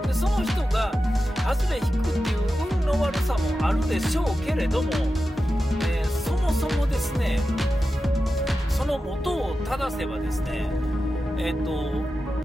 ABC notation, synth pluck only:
X:1
M:4/4
L:1/16
Q:1/4=135
K:G#m
V:1 name="Synth pluck"
G, D G G, D G G, D G G, G, G, d G, G B | D F F, D F F, D F F, D F F, D F F, D | F F, D F F, D F F, D F F, D F F, D F | G, E G G, E G G, E G G, E G G, E G G, |
E G G, E G G, E G G, E E G, G E C G | G, D G G, D G G, D G G, D G G, D G G, | D G G, D G G, D G G, D G G, D G G, D |]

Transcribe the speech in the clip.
で、その人が、外れ引くっていう運の悪さもあるでしょうけれども、えー、そもそもですね、その元を正せばですね、えっと、